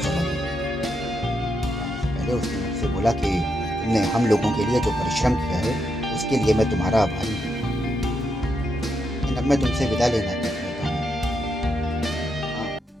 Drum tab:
RD |x-x-x-x-|x-x-x-x-|x-x-x-x-|x-x-x-x-|
TB |--x---x-|--x---x-|--x---x-|--x---x-|
SD |--o---o-|--o---o-|--o---o-|--o---o-|
BD |----oo-o|o---oo--|----oo-o|o---oo--|